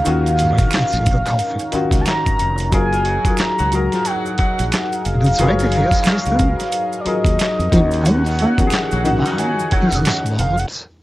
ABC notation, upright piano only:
X:1
M:4/4
L:1/16
Q:"Swing 16ths" 1/4=90
K:F#
V:1 name="Upright piano"
[D,CEF]8 z2 [D,CEF]6 | [F,EGA]3 [F,EGA]3 [F,FGA]8 z2 | [F,EGBc]8 z2 [F,EGA]4 [D,CDF]2- | [D,CDF]3 [D,E,C=G^G]3 [D,CDF]8 z2 |]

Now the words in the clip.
Zum Beispiel jetzt in der Taufe. Und der zweite Vers heißt dann, im Anfang war dieses Wort